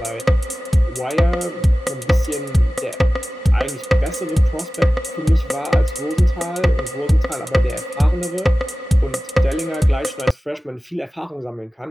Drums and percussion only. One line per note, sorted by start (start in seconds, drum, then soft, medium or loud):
0.05 open hi-hat loud
0.20 closed hi-hat medium
0.27 kick loud
0.27 cross-stick loud
0.42 closed hi-hat medium
0.50 open hi-hat loud
0.65 closed hi-hat soft
0.73 kick loud
0.73 closed hi-hat medium
0.96 open hi-hat loud
1.11 closed hi-hat medium
1.18 kick loud
1.18 cross-stick loud
1.33 cross-stick medium
1.41 open hi-hat loud
1.64 kick loud
1.64 closed hi-hat medium
1.87 cross-stick medium
1.87 open hi-hat loud
2.02 closed hi-hat medium
2.09 kick loud
2.09 cross-stick loud
2.25 closed hi-hat soft
2.32 open hi-hat loud
2.47 closed hi-hat soft
2.55 kick loud
2.55 closed hi-hat medium
2.78 cross-stick medium
2.78 open hi-hat loud
2.93 closed hi-hat medium
3.00 kick loud
3.00 cross-stick loud
3.15 cross-stick medium
3.23 open hi-hat loud
3.46 kick loud
3.46 closed hi-hat medium
3.61 cross-stick medium
3.68 open hi-hat loud
3.84 closed hi-hat medium
3.91 kick loud
3.91 cross-stick loud
4.06 closed hi-hat soft
4.14 open hi-hat loud
4.29 closed hi-hat soft
4.37 kick loud
4.37 closed hi-hat medium
4.59 open hi-hat loud
4.74 closed hi-hat medium
4.82 kick loud
4.82 cross-stick loud
4.97 cross-stick medium
5.05 open hi-hat loud
5.27 kick loud
5.27 closed hi-hat medium
5.50 cross-stick medium
5.50 open hi-hat loud
5.65 closed hi-hat medium
5.73 kick loud
5.73 cross-stick loud
5.88 closed hi-hat soft
5.96 open hi-hat loud
6.11 closed hi-hat soft
6.18 kick loud
6.18 closed hi-hat medium
6.41 cross-stick soft
6.41 open hi-hat loud
6.56 closed hi-hat medium
6.64 kick loud
6.64 cross-stick loud
6.79 cross-stick medium
6.87 open hi-hat loud
7.09 kick loud
7.09 closed hi-hat medium
7.24 cross-stick medium
7.32 open hi-hat loud
7.47 closed hi-hat medium
7.55 kick loud
7.55 cross-stick loud
7.70 closed hi-hat soft
7.77 open hi-hat loud
7.93 closed hi-hat soft
8.00 kick loud
8.00 closed hi-hat medium
8.23 open hi-hat loud
8.38 closed hi-hat medium
8.46 kick loud
8.46 cross-stick loud
8.61 cross-stick medium
8.69 open hi-hat loud
8.91 kick loud
8.91 closed hi-hat medium
9.14 cross-stick medium
9.14 open hi-hat loud
9.29 closed hi-hat medium
9.36 kick loud
9.36 cross-stick loud
9.52 closed hi-hat medium
9.59 open hi-hat loud
9.74 closed hi-hat soft
9.82 kick loud
9.82 closed hi-hat medium
10.05 cross-stick soft
10.05 open hi-hat loud
10.20 closed hi-hat medium
10.27 kick loud
10.27 cross-stick loud